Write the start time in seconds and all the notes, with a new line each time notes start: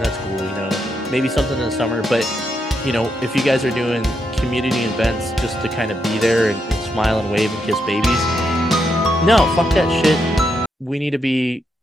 Already playing: D#3 A#3 C#4 D#4 F#4 C#5
0.04 D#3, kick, closed hi-hat
0.38 C#4
0.71 D#4, snare, closed hi-hat
1.05 C#4
1.38 D#4, kick, closed hi-hat
1.71 C#4
2.04 C#4, snare, closed hi-hat
2.21 D#4
2.38 C#4
2.71 C#3 G#3 C4 F4 C5, kick, closed hi-hat
3.05 C4
3.37 F4, snare, closed hi-hat
3.71 C4
4.04 F4, kick, closed hi-hat
4.38 C4, kick
4.71 F4, snare, closed hi-hat
5.04 C4, kick
5.38 C#3, kick, closed hi-hat
5.71 C4
6.04 D#4, snare, closed hi-hat
6.21 F4
6.38 C4
6.71 F4, kick, closed hi-hat
7.04 C4, kick
7.37 F4, snare, closed hi-hat
7.71 C4 C6
8.02 E2 E3 F#3 G#3 B3 F#4 B4, kick, crash
8.07 E4 G#4 E6
8.38 E2 B3
8.71 E2 E4 D#6, snare, ride, tambourine
9.05 E2 B3 C#6
9.37 E2 F#3 B3 E4 G#4 B5, kick, ride
9.41 G#4
9.71 E3 B3, kick
10.03 E2 F#3 B3 E4, snare, ride, tambourine
10.08 G#4
10.38 E2 B3 E6, kick